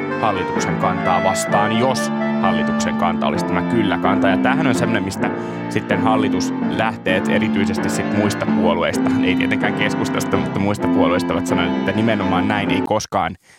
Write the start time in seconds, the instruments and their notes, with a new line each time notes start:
Already playing: double bass G1, grand piano G1 G2 G3 A#3 D4 A4, string section A#3 G4 A4
0.10 bandoneon C5
0.35 bandoneon A#4
0.54 double bass A1, grand piano A1 A2 E3 A3 C#4 G4, string section C#4 G4 A4, bandoneon A4
0.81 bandoneon C#5
0.97 bandoneon F5
1.04 bandoneon E5
1.47 double bass D2, grand piano D2 D3 F3 A3 D4, string section D4 F4 A4
1.51 grand piano A4, bandoneon D5
1.74 bandoneon F5
1.96 bandoneon D5
2.20 bandoneon E5
2.43 bandoneon D5
3.33 grand piano F2 F3 C4 E4, double bass F2, string section E4 A4
3.37 grand piano A4
4.03 grand piano C2 C3 F3 C4 E4 A4, double bass C2, string section E4 A4
4.74 grand piano F2 F3 C4 E4 A4, double bass F2, string section E4 F4 A4
4.98 double bass G#1
5.03 grand piano G1
5.10 grand piano G#1
5.16 grand piano A1 F3
5.21 double bass A#1, grand piano A#1 A#2 A#3 D4 A4, string section A#3 D4 A4
5.89 double bass F1, grand piano F1 F2 F3 A#3 D4, string section A#3 D4 A4
5.94 grand piano A4
6.61 double bass A#1, grand piano A#1 A#2 F3 A#3 D4 A4, string section A#3 D4 A4
7.06 double bass D2, grand piano D2 D3 F3 A3 D4 A4, string section A3 D4 F4
7.76 double bass A1, grand piano A1 A2 F3 A3 D4 A4, string section A3 D4 F4
8.47 double bass D2, grand piano D2 D3 F3 A3 D4 A4, string section A3 D4 F4
8.92 double bass C2, grand piano C2 C3 E3 A#3 C4 G4, string section A#3 C4 E4
9.61 grand piano G1 G2 E3 A#3 C4, double bass G1, string section A#3 C4 E4
9.65 grand piano G4
10.32 double bass C2, grand piano C2 C3 E3 A#3 C4 G4, string section A#3 C4 E4
10.78 double bass F2, grand piano F2 F3 C4 E4 A4, string section F3 A3 E4
11.48 double bass C2, grand piano C2 C3 F3 C4 E4 A4, string section F3 A3 E4
12.20 double bass F2, grand piano F2 F3 C4 E4 A4, string section F3 A3 E4
12.50 grand piano D#2
12.55 grand piano E2
12.60 grand piano F2
12.65 double bass F#1, grand piano F#2 F#3 C4 D4, string section F#3 C4 D4
12.69 grand piano A4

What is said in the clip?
hallituksen kantaa vastaan, jos hallituksen kanta olisi tämä kyllä-kanta. Ja tämähän on semmoinen, mistä sitten hallitus lähtee, että erityisesti sit muista puolueista, ei tietenkään keskustasta, mutta muista puolueista ovat sanoneet, että nimenomaan näin ei koskaan